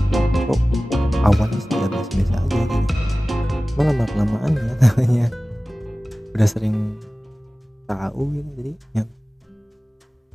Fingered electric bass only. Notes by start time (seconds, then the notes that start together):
Already playing: G1
0.16 G#1
0.55 A#1
0.95 C#2
1.15 C2
2.13 F1
2.74 G#1
2.91 G#1
3.31 G#1
3.71 A#1
4.10 G#1
4.48 G1
5.29 F1
5.89 G#1
6.06 F1
6.29 G1
6.47 G#1
6.86 A#1
7.26 C#2
7.46 C2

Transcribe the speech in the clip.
Kok awalnya sih ya biasa-biasa aja gitu. Cuma lama kelamaan ya namanya. Udah sering tahu gitu jadi yang